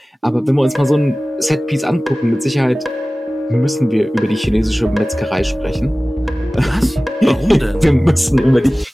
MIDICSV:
0, 0, Header, 1, 5, 480
1, 0, Start_track
1, 0, Tempo, 526316
1, 209, Time_signature, 4, 2, 24, 8
1, 8069, End_track
2, 0, Start_track
2, 0, Title_t, "Steel tongue drum"
2, 0, Program_c, 0, 114
2, 209, Note_on_c, 0, 63, 68
2, 343, Note_off_c, 0, 63, 0
2, 587, Note_on_c, 0, 75, 65
2, 682, Note_off_c, 0, 75, 0
2, 687, Note_on_c, 0, 73, 72
2, 768, Note_off_c, 0, 73, 0
2, 1065, Note_on_c, 0, 63, 63
2, 1162, Note_off_c, 0, 63, 0
2, 1305, Note_on_c, 0, 70, 87
2, 1402, Note_off_c, 0, 70, 0
2, 1404, Note_on_c, 0, 63, 77
2, 1773, Note_off_c, 0, 63, 0
2, 1791, Note_on_c, 0, 63, 62
2, 1847, Note_off_c, 0, 63, 0
2, 1887, Note_on_c, 0, 70, 61
2, 2022, Note_off_c, 0, 70, 0
2, 2030, Note_on_c, 0, 65, 66
2, 2124, Note_off_c, 0, 65, 0
2, 2130, Note_on_c, 0, 63, 66
2, 2263, Note_off_c, 0, 63, 0
2, 2510, Note_on_c, 0, 75, 66
2, 2604, Note_off_c, 0, 75, 0
2, 2607, Note_on_c, 0, 73, 75
2, 2688, Note_off_c, 0, 73, 0
2, 2986, Note_on_c, 0, 63, 65
2, 3082, Note_off_c, 0, 63, 0
2, 3226, Note_on_c, 0, 70, 89
2, 3322, Note_off_c, 0, 70, 0
2, 3327, Note_on_c, 0, 63, 85
2, 3695, Note_off_c, 0, 63, 0
2, 3708, Note_on_c, 0, 63, 65
2, 3766, Note_off_c, 0, 63, 0
2, 3811, Note_on_c, 0, 70, 63
2, 3943, Note_off_c, 0, 70, 0
2, 3950, Note_on_c, 0, 65, 69
2, 4044, Note_off_c, 0, 65, 0
2, 4050, Note_on_c, 0, 63, 73
2, 4183, Note_off_c, 0, 63, 0
2, 4426, Note_on_c, 0, 75, 72
2, 4522, Note_off_c, 0, 75, 0
2, 4529, Note_on_c, 0, 73, 70
2, 4609, Note_off_c, 0, 73, 0
2, 4906, Note_on_c, 0, 63, 67
2, 5002, Note_off_c, 0, 63, 0
2, 5147, Note_on_c, 0, 70, 88
2, 5243, Note_off_c, 0, 70, 0
2, 5246, Note_on_c, 0, 63, 90
2, 5614, Note_off_c, 0, 63, 0
2, 5626, Note_on_c, 0, 63, 67
2, 5684, Note_off_c, 0, 63, 0
2, 5724, Note_on_c, 0, 70, 67
2, 5860, Note_off_c, 0, 70, 0
2, 5866, Note_on_c, 0, 65, 70
2, 5962, Note_off_c, 0, 65, 0
2, 5963, Note_on_c, 0, 63, 79
2, 6100, Note_off_c, 0, 63, 0
2, 6345, Note_on_c, 0, 75, 68
2, 6442, Note_off_c, 0, 75, 0
2, 6443, Note_on_c, 0, 73, 71
2, 6526, Note_off_c, 0, 73, 0
2, 6824, Note_on_c, 0, 63, 67
2, 6921, Note_off_c, 0, 63, 0
2, 7063, Note_on_c, 0, 70, 95
2, 7159, Note_on_c, 0, 58, 66
2, 7161, Note_off_c, 0, 70, 0
2, 7298, Note_off_c, 0, 58, 0
2, 7540, Note_on_c, 0, 70, 67
2, 7634, Note_off_c, 0, 70, 0
2, 7641, Note_on_c, 0, 68, 71
2, 7725, Note_off_c, 0, 68, 0
2, 7781, Note_on_c, 0, 68, 71
2, 7880, Note_off_c, 0, 68, 0
2, 7882, Note_on_c, 0, 63, 73
2, 8019, Note_off_c, 0, 63, 0
2, 8069, End_track
3, 0, Start_track
3, 0, Title_t, "Sub bass"
3, 0, Program_c, 1, 38
3, 4047, Note_on_c, 1, 34, 105
3, 4361, Note_off_c, 1, 34, 0
3, 4430, Note_on_c, 1, 34, 80
3, 4499, Note_off_c, 1, 34, 0
3, 4908, Note_on_c, 1, 29, 94
3, 5200, Note_off_c, 1, 29, 0
3, 5246, Note_on_c, 1, 34, 91
3, 5560, Note_off_c, 1, 34, 0
3, 5624, Note_on_c, 1, 34, 80
3, 5918, Note_off_c, 1, 34, 0
3, 5965, Note_on_c, 1, 34, 104
3, 6280, Note_off_c, 1, 34, 0
3, 6343, Note_on_c, 1, 34, 88
3, 6416, Note_off_c, 1, 34, 0
3, 6823, Note_on_c, 1, 29, 101
3, 7163, Note_on_c, 1, 41, 83
3, 7176, Note_off_c, 1, 29, 0
3, 7479, Note_off_c, 1, 41, 0
3, 7545, Note_on_c, 1, 34, 80
3, 7617, Note_off_c, 1, 34, 0
3, 7884, Note_on_c, 1, 35, 99
3, 8069, Note_off_c, 1, 35, 0
3, 8069, End_track
4, 0, Start_track
4, 0, Title_t, "Udu"
4, 4673, Note_on_c, 9, 64, 82
4, 4764, Note_off_c, 9, 64, 0
4, 5729, Note_on_c, 9, 64, 86
4, 5821, Note_off_c, 9, 64, 0
4, 7404, Note_on_c, 9, 64, 79
4, 7495, Note_off_c, 9, 64, 0
4, 8069, End_track
5, 0, Start_track
5, 0, Title_t, "Drums"
5, 686, Note_on_c, 9, 37, 64
5, 777, Note_off_c, 9, 37, 0
5, 1883, Note_on_c, 9, 37, 74
5, 1974, Note_off_c, 9, 37, 0
5, 2605, Note_on_c, 9, 37, 69
5, 2696, Note_off_c, 9, 37, 0
5, 3807, Note_on_c, 9, 37, 75
5, 3898, Note_off_c, 9, 37, 0
5, 4048, Note_on_c, 9, 36, 114
5, 4139, Note_off_c, 9, 36, 0
5, 4528, Note_on_c, 9, 37, 73
5, 4620, Note_off_c, 9, 37, 0
5, 4907, Note_on_c, 9, 36, 99
5, 4999, Note_off_c, 9, 36, 0
5, 5246, Note_on_c, 9, 36, 96
5, 5338, Note_off_c, 9, 36, 0
5, 5725, Note_on_c, 9, 37, 71
5, 5817, Note_off_c, 9, 37, 0
5, 5966, Note_on_c, 9, 36, 113
5, 6057, Note_off_c, 9, 36, 0
5, 6445, Note_on_c, 9, 37, 72
5, 6536, Note_off_c, 9, 37, 0
5, 6685, Note_on_c, 9, 36, 55
5, 6776, Note_off_c, 9, 36, 0
5, 7545, Note_on_c, 9, 36, 106
5, 7636, Note_off_c, 9, 36, 0
5, 7640, Note_on_c, 9, 37, 74
5, 7731, Note_off_c, 9, 37, 0
5, 7884, Note_on_c, 9, 36, 106
5, 7890, Note_on_c, 9, 82, 41
5, 7975, Note_off_c, 9, 36, 0
5, 7982, Note_off_c, 9, 82, 0
5, 8029, Note_on_c, 9, 82, 20
5, 8069, Note_off_c, 9, 82, 0
5, 8069, End_track
0, 0, End_of_file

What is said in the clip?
Aber wenn wir uns mal so ein Setpiece angucken, mit Sicherheit müssen wir über die chinesische Metzgerei sprechen. Was? Warum denn? Wir müssen über die,